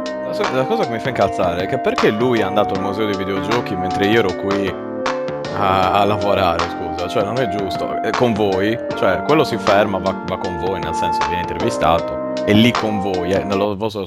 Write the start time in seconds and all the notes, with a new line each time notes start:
Already playing: C2 C3 C4 D#4 A#4 C5 D#5
0.06 D#4, closed hi-hat
0.44 A#4 G5, clap, closed hi-hat
0.83 A1 D#4 F5, closed hi-hat
1.05 A1, kick
1.21 G1 A#4, closed hi-hat
1.44 G1, kick
1.60 D#4, kick
1.98 D5, clap, closed hi-hat
2.21 A#1, kick
2.37 C2 A#4 F#5, closed hi-hat
2.74 D2 D3 C4 F#4 A4, kick, closed hi-hat
2.78 D5
3.14 D3 C4, closed hi-hat
3.36 D3
3.48 F5
3.52 F#4 F#5, clap, closed hi-hat
3.90 C4, closed hi-hat
4.03 closed hi-hat
4.13 kick, closed hi-hat
4.29 F#4 D5, closed hi-hat
4.51 kick, clap
4.63 B4
4.67 A2 C4 C5, kick
5.06 D3 C4 F#4 A4 C5, clap, closed hi-hat
5.28 D2, kick
5.45 D#2 F#4 D5, kick, open hi-hat
5.82 F1 F3 D#4 G4 A4 D#5, kick, closed hi-hat
5.86 F5
6.21 C4, closed hi-hat
6.60 D#4 G5, clap, closed hi-hat
6.98 A1 C4 F5, closed hi-hat
7.21 A1, kick
7.37 C2 D#4, closed hi-hat
7.59 C2, kick
7.75 C4, kick
8.14 A4, clap, closed hi-hat
8.36 A1, kick
8.52 F1 D#4 D5, closed hi-hat
8.89 G1 G3 D4 A4 A#4 F5, kick, closed hi-hat
8.93 F5
9.29 G2 A#3, closed hi-hat
9.51 G2
9.67 F4 G5, clap, closed hi-hat
10.06 A#3 A5, closed hi-hat
10.28 kick
10.44 F4, closed hi-hat
10.67 kick
10.83 A1 A#3, kick
11.22 A4, clap, closed hi-hat
11.44 A#1, kick
11.59 C2 C3 C4 D#4 A#4 D5, kick, closed hi-hat
11.63 C5
11.98 C4 D#5, kick, closed hi-hat
12.37 D#4, closed hi-hat
12.75 A#4 G5, clap, closed hi-hat
13.14 A1 D#4 F5, closed hi-hat
13.36 A1, kick
13.52 G1 A#4, closed hi-hat